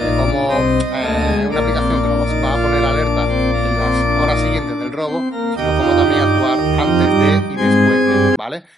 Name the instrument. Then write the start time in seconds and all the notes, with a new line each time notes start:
pipe organ
0.00 A#1 A#2 D#4 D5
0.23 D4
0.49 C2 C3 C4 D#5
1.00 D2 D3 A#3
1.26 G#3
1.51 A#1 A#2 A#3 D5
1.76 C4
2.02 D4
2.28 D#4
2.53 F4
3.03 D4
3.29 C4
3.53 A#3
3.79 C4
4.04 D4
4.30 D#4
4.56 D4
5.07 C4
5.32 A#3
5.57 D#2 D#3 D#4 G4
5.81 F2 F3
6.07 G2 G3
6.57 D#2 D#3
6.83 F2 F3
7.07 G2 G3
7.57 G#2 G#3 C4 G#4
8.06 G2 G3
8.32 F2 F3